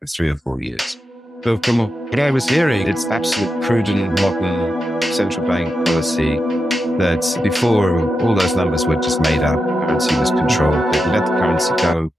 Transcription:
0.36 synth texture B3 B4, ambient pad E4
0.79 ambient pad G#5, closed hi-hat
0.84 ambient pad B4
0.97 ambient pad D5
1.64 closed hi-hat
2.48 closed hi-hat
3.32 closed hi-hat
4.17 closed hi-hat
5.02 closed hi-hat
5.86 closed hi-hat
6.71 closed hi-hat
7.13 ambient pad F#4
7.43 ambient pad C#5
7.55 closed hi-hat
7.65 ambient pad E5
8.40 closed hi-hat
8.80 ambient pad A5
9.24 closed hi-hat
10.09 closed hi-hat
10.93 closed hi-hat
11.78 closed hi-hat

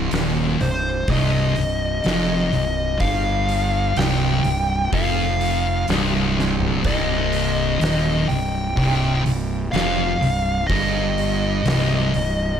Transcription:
Already playing: distorted electric guitar C2
0.11 fingered electric bass D#1, distorted electric guitar D#2, snare, open hi-hat
0.60 fingered electric bass C1, distorted electric guitar C2, lead electric guitar C5, open hi-hat
1.08 fingered electric bass C1, distorted electric guitar C2, lead electric guitar D#5, kick, open hi-hat
1.56 fingered electric bass C1, distorted electric guitar C2, open hi-hat
2.04 fingered electric bass F1, distorted electric guitar F2, snare, open hi-hat
2.53 fingered electric bass C1, distorted electric guitar C2, open hi-hat
3.00 fingered electric bass G1, distorted electric guitar G2, lead electric guitar F5, kick, open hi-hat
3.49 open hi-hat
3.97 fingered electric bass C1, distorted electric guitar C2, lead electric guitar G5, snare, open hi-hat
4.44 fingered electric bass C1, distorted electric guitar C2, open hi-hat
4.92 fingered electric bass F1, distorted electric guitar F2, lead electric guitar F5, kick, open hi-hat
5.41 open hi-hat
5.88 fingered electric bass C1, distorted electric guitar C2, snare, open hi-hat
6.39 snare
6.61 floor tom
6.84 fingered electric bass C1, distorted electric guitar C2, lead electric guitar D#5, kick, open hi-hat, crash
7.32 open hi-hat
7.81 fingered electric bass D#1, distorted electric guitar D#2, snare, open hi-hat
8.28 fingered electric bass C1, distorted electric guitar C2, lead electric guitar G5, open hi-hat
8.77 fingered electric bass C1, distorted electric guitar C2, kick, open hi-hat
9.26 fingered electric bass C1, distorted electric guitar C2, open hi-hat
9.72 fingered electric bass F1, distorted electric guitar F2, lead electric guitar F5, open hi-hat
9.76 snare
10.21 fingered electric bass C1, distorted electric guitar C2, open hi-hat
10.67 fingered electric bass G1, distorted electric guitar G2, lead electric guitar D#5, kick, open hi-hat
11.18 open hi-hat
11.66 fingered electric bass C1, distorted electric guitar C2, snare, open hi-hat
12.14 fingered electric bass C1, distorted electric guitar C2, open hi-hat

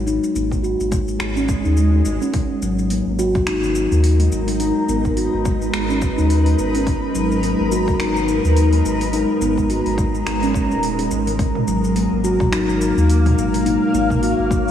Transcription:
Already playing: sub bass G#1
0.06 steel tongue drum D#4, shaker
0.24 shaker
0.35 sub bass G#1, steel tongue drum A#3, shaker
0.52 kick, shaker
0.63 steel tongue drum F#4, shaker
0.80 sub bass G#1, shaker
0.91 steel tongue drum G#3, kick, shaker
1.08 shaker
1.19 sub bass G#1, steel tongue drum G#4, finger snap, swell, shaker
1.36 steel tongue drum C#4, shaker
1.49 kick, shaker
1.64 sub bass D#2, steel tongue drum D#4, shaker
1.77 shaker
1.93 steel tongue drum D#4
2.05 sub bass G#1, shaker
2.22 steel tongue drum C#4, shaker
2.33 ambient pad G#3, steel tongue drum G#3, kick, open hi-hat, shaker
2.50 ambient pad A#4
2.62 sub bass G#1, steel tongue drum F#3, shaker
2.67 ambient pad D#4
2.79 shaker
2.90 steel tongue drum A#3, open hi-hat, shaker
3.06 sub bass G#1
3.19 steel tongue drum F#4, shaker
3.35 kick, shaker
3.47 sub bass G#1, steel tongue drum D#4, finger snap, open hi-hat, shaker
3.63 steel tongue drum D#3, shaker
3.75 shaker
3.91 sub bass D#2, steel tongue drum D#4, shaker
3.96 ambient pad B4
4.04 open hi-hat, shaker
4.19 steel tongue drum G#3, open hi-hat
4.32 sub bass G#1, shaker
4.48 steel tongue drum G#3, open hi-hat, shaker
4.60 steel tongue drum D#4, open hi-hat, shaker
4.88 sub bass G#1, steel tongue drum B3, shaker
5.05 kick, shaker
5.17 steel tongue drum F#4, open hi-hat, shaker
5.33 sub bass G#1
5.45 steel tongue drum G#3, kick, shaker
5.62 shaker
5.73 sub bass G#1, steel tongue drum G#4, finger snap, open hi-hat, shaker
5.89 steel tongue drum C#4, shaker
6.02 kick, shaker
6.18 sub bass D#2, steel tongue drum D#4, shaker
6.30 open hi-hat, shaker
6.46 steel tongue drum D#4, open hi-hat
6.58 sub bass G#1, shaker
6.74 steel tongue drum C#4, open hi-hat, shaker
6.86 steel tongue drum G#3, kick, open hi-hat, shaker
7.14 sub bass G#1, steel tongue drum F#3, shaker
7.32 shaker
7.43 steel tongue drum A#3, open hi-hat, shaker
7.59 sub bass G#1
7.72 steel tongue drum F#4, shaker
7.88 kick, shaker
7.99 sub bass G#1, steel tongue drum D#4, finger snap, open hi-hat, shaker
8.16 steel tongue drum D#3, shaker
8.28 shaker
8.44 sub bass D#2, steel tongue drum D#4, shaker
8.57 open hi-hat, shaker
8.72 steel tongue drum G#3, open hi-hat
8.85 sub bass G#1, shaker
9.01 steel tongue drum G#3, open hi-hat, shaker
9.13 steel tongue drum D#4, open hi-hat, shaker
9.41 sub bass G#1, steel tongue drum B3, shaker
9.58 kick, shaker
9.70 steel tongue drum F#4, open hi-hat, shaker
9.86 sub bass G#1, open hi-hat
9.98 steel tongue drum G#3, kick, shaker
10.15 shaker
10.26 sub bass G#1, steel tongue drum G#4, finger snap, open hi-hat, shaker
10.43 steel tongue drum C#4, open hi-hat, shaker
10.54 steel tongue drum C#4, kick, shaker
10.71 sub bass D#1, steel tongue drum G#3, shaker
10.83 open hi-hat, shaker
10.99 steel tongue drum G#4, open hi-hat
11.11 sub bass G#1, shaker
11.27 steel tongue drum D#3, open hi-hat, shaker
11.39 steel tongue drum G#3, ambient pad A#3, kick, open hi-hat, shaker
11.55 mid tom
11.67 sub bass G#1, steel tongue drum F#3, shaker
11.80 ambient pad F5
11.84 shaker
11.96 steel tongue drum A#3, open hi-hat, shaker
12.12 sub bass G#1
12.24 steel tongue drum F#4, shaker
12.40 kick, mid tom, shaker
12.52 sub bass G#1, steel tongue drum D#4, finger snap, open hi-hat, shaker
12.68 steel tongue drum D#3, shaker
12.81 shaker
12.96 sub bass D#2, steel tongue drum D#4, shaker
13.10 open hi-hat, shaker
13.21 steel tongue drum G#3, ambient pad C#5
13.26 mid tom, open hi-hat
13.37 sub bass G#1, shaker
13.53 steel tongue drum G#3, open hi-hat, shaker
13.66 steel tongue drum D#4, open hi-hat, shaker
13.93 sub bass G#1, steel tongue drum A#3, shaker
14.10 kick, mid tom, shaker
14.22 steel tongue drum F#4, open hi-hat, shaker
14.39 sub bass G#1
14.50 steel tongue drum G#3, kick, shaker

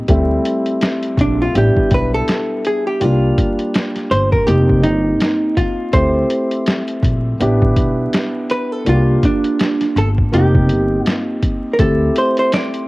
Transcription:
0.08 upright bass D2, grand piano G3 A3 C4 E4, kick, closed hi-hat
0.45 closed hi-hat
0.66 closed hi-hat
0.81 snare, closed hi-hat
1.03 closed hi-hat
1.17 upright bass A#1, hollow-body jazz guitar D4, kick, closed hi-hat
1.42 hollow-body jazz guitar F4
1.54 upright bass A1, grand piano G3 B3 D4 E4, hollow-body jazz guitar G4, closed hi-hat
1.77 muted upright bass stroke, kick
1.91 upright bass B1, hollow-body jazz guitar B4, kick, closed hi-hat
2.14 hollow-body jazz guitar A4
2.28 snare, closed hi-hat
2.65 hollow-body jazz guitar G#4, closed hi-hat
2.87 hollow-body jazz guitar G4
3.00 upright bass C2, grand piano G3 A#3 D4 F4, hollow-body jazz guitar F4, closed hi-hat
3.38 kick, closed hi-hat
3.59 closed hi-hat
3.74 snare, closed hi-hat
3.96 snare, closed hi-hat
4.11 upright bass G1, hollow-body jazz guitar C5, closed hi-hat
4.32 hollow-body jazz guitar A#4, kick
4.46 upright bass F1, grand piano A#3 C4 D#4 G4, hollow-body jazz guitar G4, closed hi-hat
4.69 kick
4.83 upright bass G1, hollow-body jazz guitar D#4, closed hi-hat
5.20 snare, closed hi-hat
5.57 hollow-body jazz guitar F4, kick, closed hi-hat
5.93 upright bass D2, grand piano A3 C4 E4 G4, hollow-body jazz guitar C5, kick, closed hi-hat
6.30 closed hi-hat
6.51 closed hi-hat
6.66 snare, closed hi-hat
6.88 closed hi-hat
7.03 upright bass A#1, kick, closed hi-hat
7.40 upright bass A1, grand piano B3 D4 E4 G4, closed hi-hat
7.62 kick
7.76 upright bass B1, kick, closed hi-hat
8.13 snare, closed hi-hat
8.50 hollow-body jazz guitar B4, closed hi-hat
8.72 hollow-body jazz guitar A4
8.85 upright bass C2, grand piano A#3 D4 F4 F#4, closed hi-hat
8.89 hollow-body jazz guitar F4
8.94 grand piano G4
9.23 hollow-body jazz guitar D4, kick, closed hi-hat
9.44 closed hi-hat
9.59 snare, closed hi-hat
9.81 snare, closed hi-hat
9.96 upright bass G1, hollow-body jazz guitar A4, closed hi-hat
10.18 kick
10.32 upright bass F1, grand piano A#3 C4 D#4 G4, hollow-body jazz guitar G4, closed hi-hat
10.55 kick
10.69 upright bass G1, closed hi-hat
11.06 hollow-body jazz guitar F4, snare, closed hi-hat
11.43 kick, closed hi-hat
11.73 hollow-body jazz guitar A#4
11.78 upright bass D2, grand piano A3 C4 E4 G4, hollow-body jazz guitar A4, kick, closed hi-hat
12.16 hollow-body jazz guitar C5, closed hi-hat
12.37 hollow-body jazz guitar C5, closed hi-hat
12.52 hollow-body jazz guitar D5, snare, closed hi-hat
12.74 closed hi-hat

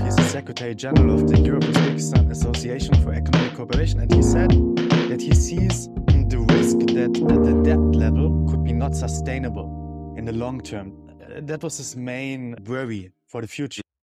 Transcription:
Already playing: upright bass G1, felt piano F3 A#3 C4 G#4
0.18 snare, closed hi-hat
0.57 closed hi-hat
0.91 felt piano D#3 A#3
0.96 upright bass D#2, felt piano D4 G4, kick, closed hi-hat
1.34 kick, closed hi-hat
1.61 snare, closed hi-hat
1.75 snare, closed hi-hat
2.16 kick, closed hi-hat
2.41 upright bass D2
2.54 closed hi-hat
2.81 muted upright bass stroke
2.92 upright bass D#2, kick, closed hi-hat
3.33 snare, closed hi-hat
3.73 upright bass G1, closed hi-hat
4.09 upright bass G#1, felt piano F3 A#3, kick, closed hi-hat
4.14 felt piano C4 G#4
4.50 kick, closed hi-hat
4.77 snare, closed hi-hat
4.90 snare, closed hi-hat
5.31 kick, closed hi-hat
5.57 upright bass A#1
5.70 closed hi-hat
5.97 muted upright bass stroke
6.08 upright bass G1, kick, closed hi-hat
6.49 felt piano F3 A#3 C4 G#4, snare, closed hi-hat
6.88 closed hi-hat
7.14 closed hi-hat
7.21 felt piano D#3
7.26 upright bass D#2, felt piano A#3
7.30 felt piano D4
7.35 felt piano G4

